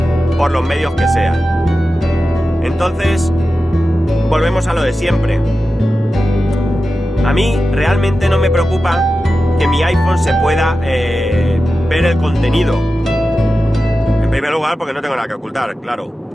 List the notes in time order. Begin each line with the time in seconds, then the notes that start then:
Already playing: E1 E2 B2 E3 G3 E4 F#4
0.27 E3 G3 E4 F#4
0.32 D5
0.61 E3 G3 E4 F#4
0.65 E5
0.97 E1 E2 B2 E3 G3 E4 G5
1.30 E3 G3 E4 G5
1.65 E2 E3 G3 E4 F#4 F#5
2.01 E1 E2 B2 E3 G3 E4 F#4 E5
2.35 E3 G3 E4 F#4
2.69 E3 G3 E4 F#4
3.04 E1 E2 B2 E3 G3 E4 F#4
3.38 E3 G3 E4 F#4
3.73 E2 E3 G3 E4 F#4
4.07 A1 A2 E3 A3 C#4 A4
4.41 A3 C#4 A4
4.75 E3 A3 C#4 A4
5.10 A1 A2 E3 A3 C#4 A4
5.44 E3 A3 C#4 A4
5.79 A2 A3 C#4 A4
6.12 G1 G2 D3 G3 B3 D4 G4
6.49 G3 B3 D4 G4
6.83 G3 B3 D4 G4
7.17 G1 G2 D3 G3 B3 D4 G4
7.52 G3 B3 D4 G4
7.87 F#1 G3 B3 D4 G4
8.21 E1 E2 B2 E3 G3 B3 F#4
8.56 E3 G3 B3 F#4 E5
8.90 E3 G3 B3 G5
9.24 E1 E2 B2 E3 G3 B3 F#4 B5
9.58 E3 G3 B3 F#4 B5
9.93 E2 E3 G3 B3 F#4 A5
10.27 E1 E2 B2 E3 G3 B3 G5
10.63 E3 G3 B3
10.96 E3 G3 B3
11.31 E1 E2 B2 E3 G3 B3
11.66 E3 G3 B3
12.00 E2 E3 G3 B3 F#4
12.34 A1 A2 E3 A3 C#4 E4
12.68 A3 E4
12.72 D5
13.03 E3 A3 C#4 E4 E5
13.37 A1 A2 E3 A3 C#4 E4
13.72 E3 A3 C#4 E4 E5
14.06 A1 A3 C#4 E4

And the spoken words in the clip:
por los medios que sean. Entonces, volvemos a lo de siempre. A mí realmente no me preocupa que mi iPhone se pueda eh, ver el contenido. En primer lugar, porque no tengo nada que ocultar, claro.